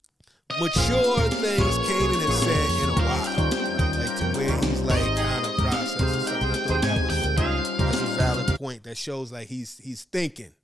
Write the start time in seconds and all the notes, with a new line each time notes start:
0.51 D#5
0.76 A#1 A#3 C#4 F4 G#4 C5 F5, kick, closed hi-hat
1.04 closed hi-hat
1.17 A#2 C#4 F4 A#4, kick, closed hi-hat
1.31 snare, closed hi-hat
1.45 closed hi-hat
1.58 A#1 A#3 C#4 F4 G#4 B4 C#5, kick, closed hi-hat
1.66 C#5
1.72 closed hi-hat
1.86 C#4 F4 A#4, closed hi-hat
1.99 C2 F4 G#4 C#5, closed hi-hat
2.13 snare, closed hi-hat
2.27 A#1 A#3 C#4 F4 G#4 C#5, closed hi-hat
2.41 A#2 C#5, snare, closed hi-hat
2.55 kick, closed hi-hat
2.69 F2, open hi-hat
2.83 E2, closed hi-hat
2.96 D#2 G3 C#4 D#4 F4 G4 A#4 C5 F5, kick, closed hi-hat
3.24 G5, closed hi-hat
3.37 D#3 G3 C#4 D#4 F4 G4 A#4 C5 C#5, kick, closed hi-hat
3.51 snare, closed hi-hat
3.66 closed hi-hat
3.79 D#2 A#4 C5 D#5, kick, closed hi-hat
3.93 closed hi-hat
4.07 F4 G4 A#4, closed hi-hat
4.20 F2 G4 A#4 C#5, closed hi-hat
4.34 G3 C#4 D#4 F4 C5, snare, closed hi-hat
4.48 D#2 G4 A#4 C#5, closed hi-hat
4.62 C2, snare, closed hi-hat
4.76 closed hi-hat
4.89 G#1 G#3 C4 D#4 G4 C5 D#5, kick, open hi-hat
5.03 closed hi-hat
5.17 C4 D#4 G#4, closed hi-hat
5.44 closed hi-hat
5.58 G#2 D#4 G4 A#4, kick, closed hi-hat
5.72 F5, snare, closed hi-hat
5.86 closed hi-hat
5.99 C3 G#3 C4 D#4 G4 G#4 C5, kick, closed hi-hat
6.14 closed hi-hat
6.27 D#4 G4 A#4 G5, closed hi-hat
6.41 C2 C4 G#4 C5, closed hi-hat
6.54 snare, closed hi-hat
6.68 D#2 G#3 C4 D#4 G4 G#4 C5, closed hi-hat
6.82 G#2 G#5, snare, closed hi-hat
6.96 kick, closed hi-hat
7.10 D#2 G5, open hi-hat
7.23 D2, closed hi-hat
7.37 C#2 G3 C#4 D#4 F4 G#4 C5 F5, kick, closed hi-hat
7.65 closed hi-hat
7.78 C#3 G3 C#4 D#4 F4 G4 A#4 C5, kick, closed hi-hat
7.93 snare, closed hi-hat
8.06 closed hi-hat
8.20 C3 C4 G#4 C5, kick, open hi-hat
8.34 closed hi-hat
8.48 C#2 D#4 G4 A#4, kick, snare, closed hi-hat